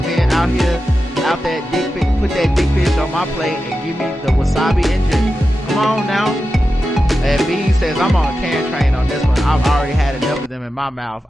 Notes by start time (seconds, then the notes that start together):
Already playing: D3 B3 C#4 F#4
0.03 C#4 D4 F#4 B4 C#5
0.17 B1 A5, kick
0.31 snare, clap
0.60 C#4 D4 F#4 C#5 A5, kick, snare, clap
0.74 F#5
0.88 kick
1.16 C#4 D4 F#4 B4 C#5 B5, snare
1.30 cross-stick
1.45 A5
1.73 C#4 D4 F#4 B4 C#5 F#5
1.87 muted steel-string acoustic guitar stroke
2.01 C#2 C#3 E3 G#3 E4 F#5, kick
2.29 C#4 E4 G#4 C#5
2.44 C#2 G#5, kick
2.57 snare, clap
2.86 C#4 E4 G#4 C#5 G#5, kick, snare, clap
3.01 E5
3.43 C#4 E4 G#4 G#5
3.72 F#5
3.99 C#4 E4 G#4 E5
4.28 F#1 C#3 G#3 A3 F#4 F#5, kick
4.56 A3 C#4 F#4 G#4
4.70 F#1 G#5, kick
4.84 snare, clap
5.12 A3 C#4 F#4 G#4 G#5, kick, snare, clap
5.27 F#5
5.41 kick
5.69 A3 C#4 F#4 G#4 A5, snare
5.83 cross-stick
5.98 G#5
6.25 A3 C#4 F#4 G#4 F#5
6.40 muted steel-string acoustic guitar stroke
6.54 E1 E3 B3 F#5, kick
6.82 B3 E4 F#4 G#4
6.96 E1 G#5, kick
7.10 snare, clap
7.39 B3 E4 F#4 G#4 G#5, snare, clap
7.53 F#5
7.67 kick
7.95 B3 E4 F#4 G#4 B5
8.10 kick, cross-stick
8.24 G#5
8.52 B3 E4 F#4 G#4 E5
8.66 muted steel-string acoustic guitar stroke
8.81 B1 D3 C#4 F#5, kick
9.09 C#4 D4 F#4 B4 C#5
9.23 B1 A5, kick
9.37 snare, clap
9.65 C#4 D4 F#4 B4 C#5 A5, kick, snare, clap
9.80 F#5
9.94 kick
10.21 C#4 D4 F#4 B4 C#5 B5, snare
10.36 cross-stick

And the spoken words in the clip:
man out here, out that dick fi- put that dick fish on my plate and give me the wasabi and ginger. Come on now. And Bean says, I'm on a Karen train on this one. I've already had enough of them in my mouth.